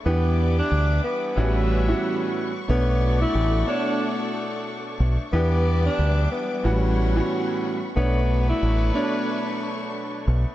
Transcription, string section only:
0, 0, Header, 1, 2, 480
1, 0, Start_track
1, 0, Key_signature, 2, "minor"
1, 0, Tempo, 659341
1, 38, Time_signature, 4, 2, 24, 8
1, 7680, End_track
2, 0, Start_track
2, 0, Title_t, "String section"
2, 0, Program_c, 0, 48
2, 40, Note_on_c, 0, 86, 87
2, 41, Note_on_c, 0, 55, 78
2, 41, Note_on_c, 0, 76, 72
2, 989, Note_off_c, 0, 86, 0
2, 990, Note_off_c, 0, 76, 0
2, 992, Note_on_c, 0, 78, 71
2, 992, Note_on_c, 0, 83, 70
2, 992, Note_on_c, 0, 85, 92
2, 1940, Note_off_c, 0, 55, 0
2, 1945, Note_off_c, 0, 78, 0
2, 1945, Note_off_c, 0, 83, 0
2, 1962, Note_on_c, 0, 62, 78
2, 1962, Note_on_c, 0, 69, 86
2, 3846, Note_off_c, 0, 85, 0
2, 3860, Note_off_c, 0, 69, 0
2, 3861, Note_off_c, 0, 62, 0
2, 3869, Note_on_c, 0, 55, 82
2, 3869, Note_on_c, 0, 76, 73
2, 3869, Note_on_c, 0, 86, 85
2, 4823, Note_off_c, 0, 86, 0
2, 4824, Note_off_c, 0, 76, 0
2, 4846, Note_on_c, 0, 78, 65
2, 4848, Note_on_c, 0, 83, 66
2, 4848, Note_on_c, 0, 85, 84
2, 5774, Note_off_c, 0, 55, 0
2, 5792, Note_off_c, 0, 78, 0
2, 5793, Note_off_c, 0, 83, 0
2, 5793, Note_off_c, 0, 85, 0
2, 5805, Note_on_c, 0, 69, 79
2, 5806, Note_on_c, 0, 62, 75
2, 5807, Note_on_c, 0, 85, 89
2, 7680, Note_off_c, 0, 62, 0
2, 7680, Note_off_c, 0, 69, 0
2, 7680, Note_off_c, 0, 85, 0
2, 7680, End_track
0, 0, End_of_file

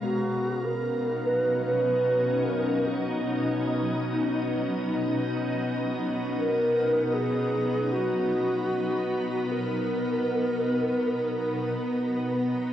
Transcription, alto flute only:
0, 0, Header, 1, 2, 480
1, 0, Start_track
1, 0, Tempo, 500000
1, 12219, End_track
2, 0, Start_track
2, 0, Title_t, "Alto flute"
2, 0, Program_c, 0, 73
2, 34, Note_on_c, 0, 66, 95
2, 623, Note_on_c, 0, 70, 98
2, 637, Note_off_c, 0, 66, 0
2, 1207, Note_on_c, 0, 71, 96
2, 1221, Note_off_c, 0, 70, 0
2, 1582, Note_off_c, 0, 71, 0
2, 1588, Note_on_c, 0, 71, 100
2, 2350, Note_on_c, 0, 70, 94
2, 2364, Note_off_c, 0, 71, 0
2, 2762, Note_on_c, 0, 63, 85
2, 2776, Note_off_c, 0, 70, 0
2, 5025, Note_off_c, 0, 63, 0
2, 6137, Note_on_c, 0, 70, 105
2, 6853, Note_on_c, 0, 68, 104
2, 6868, Note_off_c, 0, 70, 0
2, 7609, Note_on_c, 0, 66, 104
2, 7624, Note_off_c, 0, 68, 0
2, 9134, Note_on_c, 0, 70, 102
2, 9149, Note_off_c, 0, 66, 0
2, 11858, Note_off_c, 0, 70, 0
2, 12219, End_track
0, 0, End_of_file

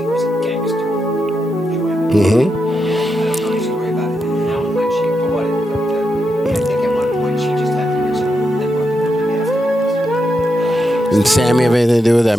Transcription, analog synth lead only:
0, 0, Header, 1, 2, 480
1, 0, Start_track
1, 0, Key_signature, 3, "major"
1, 0, Tempo, 588235
1, 1481, Time_signature, 4, 2, 24, 8
1, 9577, End_track
2, 0, Start_track
2, 0, Title_t, "Analog synth lead"
2, 0, Program_c, 0, 81
2, 42, Note_on_c, 0, 71, 94
2, 489, Note_off_c, 0, 71, 0
2, 523, Note_on_c, 0, 69, 94
2, 762, Note_on_c, 0, 68, 101
2, 774, Note_off_c, 0, 69, 0
2, 1243, Note_on_c, 0, 66, 86
2, 1255, Note_off_c, 0, 68, 0
2, 1477, Note_off_c, 0, 66, 0
2, 1482, Note_on_c, 0, 64, 93
2, 1961, Note_on_c, 0, 69, 104
2, 1973, Note_off_c, 0, 64, 0
2, 2922, Note_on_c, 0, 66, 96
2, 2935, Note_off_c, 0, 69, 0
2, 3399, Note_on_c, 0, 68, 106
2, 3411, Note_off_c, 0, 66, 0
2, 3875, Note_off_c, 0, 68, 0
2, 3880, Note_on_c, 0, 71, 100
2, 4362, Note_on_c, 0, 69, 100
2, 4374, Note_off_c, 0, 71, 0
2, 4602, Note_on_c, 0, 68, 109
2, 4614, Note_off_c, 0, 69, 0
2, 5080, Note_on_c, 0, 69, 99
2, 5093, Note_off_c, 0, 68, 0
2, 5260, Note_on_c, 0, 73, 82
2, 5272, Note_off_c, 0, 69, 0
2, 5317, Note_on_c, 0, 71, 116
2, 5329, Note_off_c, 0, 73, 0
2, 5802, Note_on_c, 0, 66, 114
2, 5814, Note_off_c, 0, 71, 0
2, 6999, Note_on_c, 0, 69, 114
2, 7011, Note_off_c, 0, 66, 0
2, 7721, Note_on_c, 0, 73, 111
2, 7733, Note_off_c, 0, 69, 0
2, 8198, Note_off_c, 0, 73, 0
2, 8203, Note_on_c, 0, 71, 119
2, 9129, Note_off_c, 0, 71, 0
2, 9163, Note_on_c, 0, 69, 109
2, 9482, Note_off_c, 0, 69, 0
2, 9482, Note_on_c, 0, 68, 109
2, 9577, Note_off_c, 0, 68, 0
2, 9577, End_track
0, 0, End_of_file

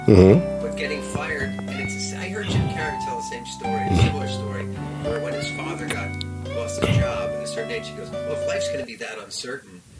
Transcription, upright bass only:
0, 0, Header, 1, 2, 480
1, 0, Start_track
1, 0, Tempo, 559180
1, 246, Time_signature, 4, 2, 24, 8
1, 7587, End_track
2, 0, Start_track
2, 0, Title_t, "Upright bass"
2, 0, Program_c, 0, 32
2, 0, Note_on_c, 0, 33, 75
2, 220, Note_off_c, 0, 33, 0
2, 256, Note_on_c, 0, 36, 95
2, 1176, Note_off_c, 0, 36, 0
2, 1209, Note_on_c, 0, 43, 84
2, 2133, Note_off_c, 0, 43, 0
2, 2163, Note_on_c, 0, 36, 87
2, 3089, Note_off_c, 0, 36, 0
2, 3123, Note_on_c, 0, 43, 96
2, 4050, Note_off_c, 0, 43, 0
2, 4084, Note_on_c, 0, 38, 94
2, 5011, Note_off_c, 0, 38, 0
2, 5044, Note_on_c, 0, 42, 93
2, 5972, Note_off_c, 0, 42, 0
2, 6003, Note_on_c, 0, 38, 97
2, 6933, Note_off_c, 0, 38, 0
2, 6973, Note_on_c, 0, 42, 84
2, 7587, Note_off_c, 0, 42, 0
2, 7587, End_track
0, 0, End_of_file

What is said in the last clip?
hmm But getting fired, and it's I heard Jim Carrey tell the same story, a similar story, where when his father got lost his job at a certain age, he goes, "Well, if life's going to be that uncertain,